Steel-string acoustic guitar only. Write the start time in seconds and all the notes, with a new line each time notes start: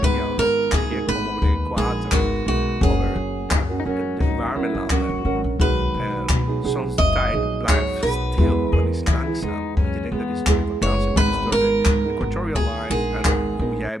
0.04 B4
0.39 A#4
0.74 G#4
1.09 B4
1.78 G#4
2.13 F#4
2.48 F#4
2.83 G#4
5.61 B4
6.98 D#5
7.68 C#5
8.03 B4
8.70 A#4
10.82 C#5
11.17 B4
11.52 A#4
12.56 G#4
12.91 G#4